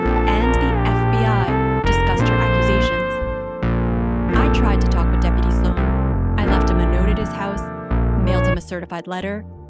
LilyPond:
<<
  \new Staff \with { instrumentName = "Flugelhorn" } { \time 6/8 \key bes \major \tempo 4. = 56 a'8 bes'8 g'4 a'8 bes'8 | c''2~ c''8 r8 | r2. | r2 r8 des''8 | }
  \new Staff \with { instrumentName = "Grand piano" } { \time 6/8 \key bes \major <f bes c' d' g' a''>2. | <f bes c' d' a'>2. | <f bes c' d' a'>2. | <c f bes d' a'>2. | }
  \new Staff \with { instrumentName = "Analog synth bass" } { \clef bass \time 6/8 \key bes \major bes,,2 c,8 f,,8 | bes,,4 bes,,8 bes,,8 bes,,4 | bes,,2 c,8 f,,8 | bes,,4 bes,,8 bes,,8 bes,,4 | }
>>